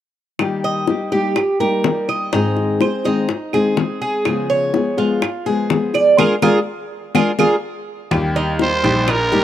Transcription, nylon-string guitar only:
0.39 0.87 D#3 medium
0.39 0.87 G3 medium
0.39 0.87 A#3 medium
0.39 0.88 D#4 medium
0.39 0.88 G4 medium
0.88 1.11 G3 soft
0.88 1.12 A#3 soft
0.88 1.12 D#4 medium
0.88 1.11 G4 medium
1.12 1.36 G3 medium
1.12 1.36 A#3 medium
1.12 1.36 D#4 medium
1.12 1.35 G4 medium
1.37 muted nylon-string guitar stroke medium
1.60 1.83 G3 medium
1.60 1.84 A#3 medium
1.60 1.84 D#4 medium
1.60 1.83 G4 medium
1.85 2.32 G3 soft
1.85 2.32 A#3 medium
1.85 2.33 D#4 soft
1.85 2.33 G4 medium
2.33 2.80 G#2 medium
2.33 2.80 D#3 medium
2.33 2.79 G#3 medium
2.33 2.80 C4 medium
2.33 2.81 D#4 medium
2.33 2.81 G#4 medium
2.81 3.04 G#3 soft
2.81 3.05 C4 soft
2.81 3.05 D#4 medium
2.81 3.04 G#4 medium
3.05 3.29 D#3 medium
3.05 3.29 G#3 medium
3.05 3.29 C4 medium
3.05 3.29 D#4 medium
3.05 3.28 G#4 medium
3.29 muted nylon-string guitar stroke medium
3.54 3.78 D#3 medium
3.54 3.76 G#3 medium
3.54 3.77 C4 medium
3.54 3.77 D#4 medium
3.54 3.77 G#4 medium
3.77 4.25 G#3 medium
3.77 4.25 C4 medium
3.77 4.25 D#4 soft
3.77 4.26 G#4 soft
4.26 4.73 C#3 medium
4.26 4.73 F3 medium
4.26 4.74 G#3 medium
4.26 4.74 B3 medium
4.26 4.74 G#4 medium
4.74 4.97 F3 soft
4.74 4.98 G#3 soft
4.74 4.97 B3 medium
4.74 4.96 G#4 medium
4.97 5.22 F3 medium
4.97 5.22 G#3 medium
4.97 5.22 B3 medium
4.97 5.21 G#4 medium
5.22 muted nylon-string guitar stroke medium
5.46 5.69 F3 medium
5.46 5.70 G#3 medium
5.46 5.70 B3 medium
5.46 5.69 G#4 medium
5.70 6.18 F3 medium
5.70 6.17 G#3 medium
5.70 6.18 B3 medium
5.70 6.19 G#4 medium
6.18 6.34 G#3 medium
6.18 6.34 A#3 medium
6.18 6.34 D4 medium
6.43 6.58 G#3 medium
6.43 6.59 A#3 medium
6.43 6.59 D4 medium
7.15 7.31 G#3 medium
7.15 7.31 A#3 medium
7.15 7.31 D4 medium
7.39 7.55 G#3 medium
7.39 7.55 A#3 loud
7.39 7.55 D4 medium
8.11 8.59 D#3 medium
8.11 8.58 G3 medium
8.11 8.59 A#3 medium
8.11 8.59 D#4 medium
8.11 8.60 G4 medium
8.59 8.83 G3 soft
8.59 8.83 A#3 soft
8.59 8.83 D#4 soft
8.59 8.82 G4 medium
8.83 9.07 G3 medium
8.83 9.08 A#3 medium
8.83 9.07 D#4 medium
8.83 9.07 G4 medium
9.08 muted nylon-string guitar stroke medium
9.32 9.44 G3 medium
9.32 9.44 A#3 medium
9.32 9.44 D#4 medium
9.32 9.44 G4 medium

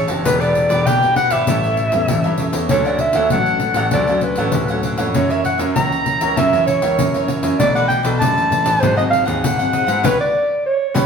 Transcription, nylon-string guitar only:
0.00 0.23 E3 medium
0.10 0.67 B3 medium
0.10 0.67 D4 medium
0.10 0.67 G4 medium
0.27 0.85 E3 medium
0.71 0.97 B3 medium
0.71 0.97 D4 medium
0.71 0.98 G4 medium
0.88 1.46 B2 medium
1.03 1.44 B3 medium
1.03 1.44 D4 medium
1.03 1.44 G4 medium
1.49 2.07 A2 medium
1.49 1.90 G3 medium
1.49 1.90 C#4 medium
1.49 1.90 E4 medium
1.94 2.20 G3 medium
1.94 2.20 C#4 medium
1.94 2.20 E4 medium
2.11 2.68 E3 medium
2.27 2.67 G3 medium
2.27 2.67 C#4 medium
2.27 2.67 E4 medium
2.72 3.29 D3 medium
2.72 3.11 F#3 medium
2.72 3.11 A3 medium
2.72 3.11 C#4 medium
3.33 3.91 A2 medium
3.33 3.58 F#3 medium
3.33 3.58 A3 medium
3.33 3.59 C#4 medium
3.62 3.80 F#3 medium
3.62 3.81 A3 medium
3.62 3.81 C#4 medium
3.94 4.52 D3 medium
3.94 4.04 F#3 medium
3.94 4.04 A3 soft
3.94 4.04 C#4 medium
4.09 4.65 F#3 medium
4.09 4.65 A3 medium
4.09 4.66 C#4 medium
4.54 5.12 A2 medium
4.70 4.96 F#3 medium
4.70 4.96 A3 medium
4.70 4.96 C#4 medium
4.99 5.56 E3 medium
4.99 5.56 A#3 medium
4.99 5.56 C#4 medium
5.16 5.74 F#2 medium
5.76 6.35 C#3 medium
5.76 5.95 E3 medium
5.76 5.95 A#3 medium
5.76 5.95 C#4 medium
6.06 6.48 E3 medium
6.06 6.48 A#3 medium
6.06 6.48 C#4 medium
6.38 6.96 F#2 medium
6.53 7.09 E3 medium
6.53 7.10 A#3 medium
6.53 7.09 C#4 medium
6.98 7.57 C#3 medium
7.14 7.55 E3 medium
7.14 7.55 A#3 medium
7.14 7.55 C#4 medium
7.59 8.18 B2 medium
7.59 7.99 E3 medium
7.59 7.99 A3 medium
7.59 7.99 D4 medium
8.20 8.79 F#2 medium
8.20 8.46 E3 medium
8.20 8.47 A3 medium
8.20 8.47 D4 medium
8.50 8.79 E3 medium
8.50 8.79 A3 medium
8.50 8.79 D4 medium
8.81 9.40 G#2 medium
8.81 8.92 F#3 medium
8.81 8.93 C4 medium
8.81 8.93 D#4 medium
8.98 9.54 F#3 medium
8.98 9.54 C4 medium
8.98 9.54 D#4 medium
9.43 10.01 D#3 medium
9.59 9.85 F#3 medium
9.59 9.84 C4 medium
9.59 9.85 D#4 medium
9.87 10.02 G3 medium
9.87 10.03 B3 medium
9.87 10.04 E4 medium
10.03 10.14 G3 medium
10.03 10.14 B3 medium
10.03 10.14 C#4 loud
10.95 11.05 G3 loud
10.95 11.05 B3 medium
10.95 11.05 C#4 medium

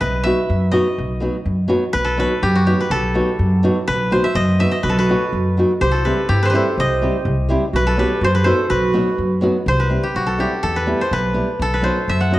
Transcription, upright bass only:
0.01 0.30 B1 medium
0.50 0.79 F#2 loud
0.98 1.27 B1 medium
1.46 1.75 F#2 medium
1.95 2.24 B1 medium
2.42 2.71 F#2 loud
2.90 3.19 B1 medium
3.39 3.68 F#2 loud
3.88 4.17 B1 medium
4.35 4.64 F#2 loud
4.84 5.13 B1 loud
5.33 5.62 F#2 medium
5.81 6.10 C2 loud
6.29 6.58 G2 loud
6.78 7.07 C2 loud
7.25 7.54 C2 loud
7.73 8.02 B1 loud
8.21 8.50 F#2 loud
8.70 8.99 B1 medium
9.18 9.47 F#2 medium
9.66 9.95 C2 loud
10.15 10.44 B1 loud
10.63 10.92 E2 loud
11.11 11.40 B1 medium
11.59 11.88 B1 loud
12.08 12.37 F#2 medium

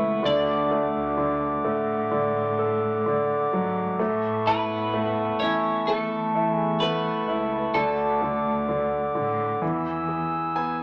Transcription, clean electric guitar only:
0.00 0.22 B3 medium
0.00 0.26 B4 medium
0.25 2.09 D4 medium
0.25 2.09 D5 loud
4.47 5.37 B3 medium
4.47 5.39 B4 medium
5.40 5.85 C#4 medium
5.40 5.88 C#5 loud
5.87 6.78 A3 medium
5.87 6.52 A4 medium
6.52 6.83 G#4 medium
6.80 7.72 B3 medium
6.80 7.77 B4 medium
7.74 8.65 A3 medium
7.74 8.64 A4 medium

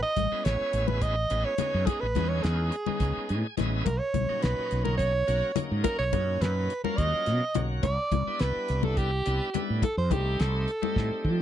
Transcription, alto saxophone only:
0.02 0.46 D#5 loud
0.44 0.89 C#5 loud
0.87 1.04 B4 medium
1.02 1.46 D#5 loud
1.45 1.88 C#5 medium
1.86 2.02 G#4 medium
2.00 2.30 B4 medium
2.29 2.44 C#5 medium
2.43 3.57 G#4 medium
3.84 4.00 A#4 medium
3.98 4.44 C#5 medium
4.42 4.84 B4 medium
4.84 4.97 A#4 medium
4.98 5.58 C#5 loud
5.84 5.97 A#4 loud
5.99 6.43 C#5 loud
6.42 6.83 B4 loud
6.84 6.99 A#4 medium
6.97 7.62 D#5 loud
7.83 8.42 D5 loud
8.40 8.85 B4 medium
8.84 8.99 A4 medium
8.97 9.61 G4 medium
9.83 9.96 A4 medium
9.98 10.13 C5 medium
10.12 10.42 G4 medium
10.41 11.42 A4 medium

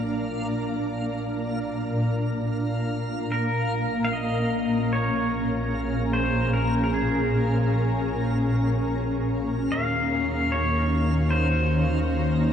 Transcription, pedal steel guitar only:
3.32 4.04 A#4 medium
4.05 4.11 F5 medium
4.13 4.95 D#5 medium
4.93 6.13 C#5 medium
6.13 6.53 C5 medium
6.53 6.82 A#4 medium
6.84 6.91 A#4 medium
6.94 9.28 G#4 medium
9.72 10.54 F5 loud
10.52 11.30 C#5 medium
11.31 12.53 C5 medium

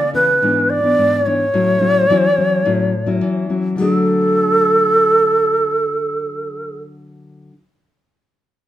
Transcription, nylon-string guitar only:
0.00 0.39 C#3 medium
0.13 0.30 E3 medium
0.13 0.30 A#3 medium
0.13 0.30 C#4 medium
0.42 0.95 G#2 medium
0.42 0.79 E3 medium
0.42 0.80 B3 medium
0.42 0.80 D4 medium
0.82 1.21 E3 medium
0.82 1.21 B3 medium
0.82 1.21 D4 medium
0.98 1.51 G#2 medium
1.26 1.44 E3 medium
1.26 1.44 B3 medium
1.26 1.44 D4 medium
1.54 2.07 A2 medium
1.54 1.77 F#3 medium
1.54 1.78 C#4 soft
1.54 1.78 E4 medium
1.80 2.05 F#3 medium
1.80 2.05 C#4 medium
1.80 2.05 E4 medium
2.10 2.63 E3 medium
2.10 2.26 F#3 medium
2.10 2.26 C#4 medium
2.10 2.27 E4 medium
2.38 2.61 F#3 medium
2.38 2.61 C#4 medium
2.38 2.61 E4 medium
2.65 3.19 A2 medium
2.65 2.92 F#3 medium
2.65 2.92 C#4 medium
2.65 2.92 E4 medium
3.06 3.45 F#3 medium
3.06 3.45 C#4 medium
3.06 3.45 E4 medium
3.21 3.75 E3 medium
3.49 3.75 F#3 medium
3.49 3.76 C#4 medium
3.49 3.76 E4 medium
3.76 7.51 D3 medium
3.76 7.52 F#3 medium
3.80 7.53 A3 medium
3.80 7.54 D4 medium

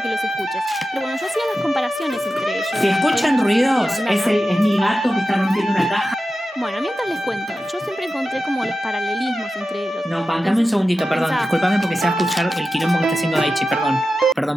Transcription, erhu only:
0.00 0.49 G5 medium
0.47 0.67 A5 medium
0.65 1.03 G5 medium
1.01 1.36 E5 medium
1.34 2.03 D5 medium
2.03 2.11 D5 medium
2.10 2.18 C5 medium
2.16 2.40 D5 medium
2.38 2.74 E5 medium
2.73 3.24 G5 medium
3.23 3.42 A5 medium
3.41 3.77 G5 medium
3.76 4.09 E5 medium
4.10 4.80 D5 medium
4.78 5.12 A5 medium
5.13 5.49 G5 medium
5.47 5.57 A5 medium
5.55 5.63 C6 medium
5.61 6.02 A5 medium
6.01 6.20 G5 medium
6.19 6.53 E5 medium
6.54 6.90 D5 medium
6.89 7.51 G5 medium
7.50 7.58 E5 soft
7.57 7.93 D5 medium
7.91 8.27 E5 medium
8.26 8.57 G5 medium
8.58 8.66 G5 medium
8.64 8.73 E5 medium
8.71 9.28 G5 medium
9.26 9.62 E5 medium
9.60 10.63 D5 medium
10.99 12.02 G5 medium
12.01 12.36 A5 medium
12.35 12.45 G5 medium
12.43 12.52 A5 medium
12.51 12.61 G5 medium
12.59 12.67 A5 medium
12.66 12.77 G5 medium
12.75 12.82 A5 medium
12.81 13.04 G5 medium
13.02 13.39 E5 medium
13.37 13.72 G5 medium
13.71 14.21 A5 medium
14.19 14.32 C6 medium

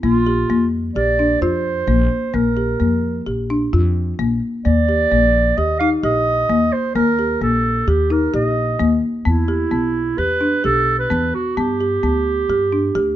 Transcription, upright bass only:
0.03 0.43 A#1 medium
0.50 0.89 F2 medium
0.95 1.35 A#1 medium
1.41 1.81 F2 medium
1.87 2.07 A#1 medium
2.34 2.74 A#1 medium
2.81 3.20 F2 medium
3.27 3.66 A#1 medium
3.73 4.12 F2 medium
4.19 4.39 A#1 medium
4.66 5.05 D#2 medium
5.11 5.51 A#1 medium
5.57 5.97 D#2 medium
6.03 6.43 A#1 medium
6.49 6.69 D#2 medium
6.95 7.35 D#2 medium
7.41 7.81 A#1 medium
7.87 8.27 D#2 medium
8.34 8.73 A#1 medium
8.80 9.00 D#2 medium
9.26 9.66 E2 medium
9.72 10.12 B1 medium
10.18 10.58 E2 medium
10.65 11.04 B1 medium
11.11 11.31 E2 medium
11.57 11.97 G2 medium
12.03 12.43 D2 medium
12.49 12.89 G2 medium
12.95 13.16 D2 medium

